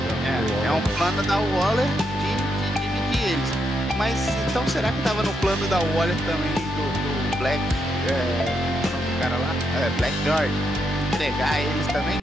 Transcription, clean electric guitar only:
0.00 0.53 C5 medium
2.00 2.76 A5 loud
2.76 3.48 G5 loud
3.90 4.26 G5 loud
4.28 5.10 E5 medium
6.57 7.32 A5 loud
7.33 8.05 G5 loud
8.40 8.46 E5 medium
8.47 8.86 F5 loud
8.85 9.67 C5 medium
11.13 11.89 A5 loud
11.89 12.20 G5 loud

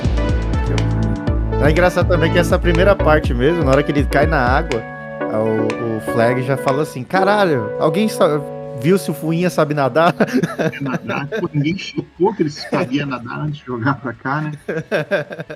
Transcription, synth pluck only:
0.17 0.83 D4 medium
0.17 0.83 E4 medium
0.17 0.83 A4 medium
0.17 0.83 D5 medium
1.27 1.52 D4 medium
1.27 1.52 E4 medium
1.27 1.52 A4 medium
1.27 1.52 D5 loud
1.65 1.97 D4 medium
1.65 1.98 E4 medium
1.65 1.98 A4 medium
1.65 1.98 C#5 medium
2.14 2.30 D4 medium
2.14 2.30 E4 medium
2.14 2.30 A4 medium
2.14 2.30 D5 medium
2.39 2.96 D4 medium
2.39 2.96 E4 medium
2.39 2.96 A4 medium
2.39 2.96 D5 medium
2.99 3.49 D4 medium
2.99 3.49 F#4 medium
2.99 3.49 B4 medium
2.99 3.49 C#5 loud
3.62 3.94 D4 medium
3.62 3.94 F#4 medium
3.62 3.94 B4 medium
3.62 3.94 C#5 medium
4.11 4.77 D4 medium
4.11 4.77 F#4 medium
4.11 4.77 B4 medium
4.11 4.77 C#5 medium
5.21 5.46 D4 medium
5.21 5.46 F#4 medium
5.21 5.46 B4 medium
5.21 5.46 C#5 medium
5.58 5.91 D4 medium
5.58 5.91 F#4 medium
5.58 5.91 B4 medium
5.58 5.91 C#5 medium
6.07 6.23 D4 medium
6.07 6.24 F#4 medium
6.07 6.24 B4 medium
6.07 6.24 C#5 medium
6.32 6.90 D4 medium
6.32 6.90 F#4 medium
6.32 6.90 B4 medium
6.32 6.90 C#5 medium
7.15 11.81 D4 medium
7.15 11.82 F#4 medium
7.15 11.84 B4 medium
7.19 11.85 C#5 medium

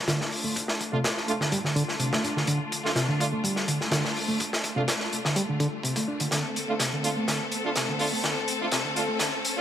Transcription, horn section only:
0.92 0.98 A3 medium
0.92 0.99 D4 medium
0.92 0.98 F4 medium
1.28 1.35 A3 medium
1.28 1.35 D4 medium
1.28 1.35 F4 medium
2.85 2.91 A3 medium
2.85 2.91 D4 medium
2.85 2.91 F4 medium
3.20 3.27 A3 medium
3.20 3.27 D4 medium
3.20 3.27 F4 medium
4.77 4.83 A3 medium
4.77 4.83 D4 medium
4.77 4.83 F4 medium
6.68 6.75 A3 medium
6.68 6.75 D4 medium
6.68 6.74 F4 medium
7.04 7.11 A3 medium
7.04 7.11 D4 medium
7.04 7.11 F4 medium
7.65 7.71 A3 medium
7.65 7.71 D4 medium
7.65 7.71 F4 medium
8.00 8.07 A3 medium
8.00 8.07 D4 medium
8.00 8.07 F4 loud
8.61 8.67 A3 medium
8.61 8.67 D4 medium
8.61 8.67 F4 medium
8.96 9.02 A3 medium
8.96 9.03 D4 medium
8.96 9.03 F4 medium
9.57 9.60 A3 medium
9.57 9.60 D4 medium
9.57 9.60 F4 medium

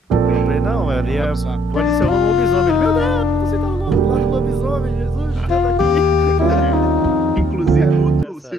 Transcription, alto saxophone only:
1.75 2.10 D4 medium
2.08 2.71 F4 medium
2.70 3.01 D#4 medium
2.99 3.77 D4 medium
5.51 5.78 F4 medium
5.79 6.37 G4 medium
6.39 6.75 F4 medium
6.73 7.52 D#4 medium

